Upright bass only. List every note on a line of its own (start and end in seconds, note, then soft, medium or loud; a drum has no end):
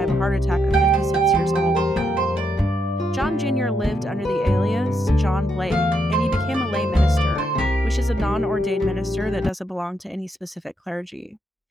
0.08 0.69 C2 medium
0.71 1.31 D2 medium
1.33 1.94 E2 medium
1.96 2.57 F2 medium
2.59 3.19 G2 medium
3.21 3.82 A2 medium
3.84 4.22 B2 medium
4.25 muted upright bass stroke soft
4.46 5.07 G2 loud
5.09 5.69 D2 medium
5.70 6.31 E2 medium
6.33 6.93 F#2 medium
6.95 7.33 D2 medium
7.36 muted upright bass stroke soft
7.58 8.18 C2 medium
8.20 8.57 B1 medium
8.60 muted upright bass stroke soft
8.82 9.42 A#1 medium
9.44 9.49 F1 medium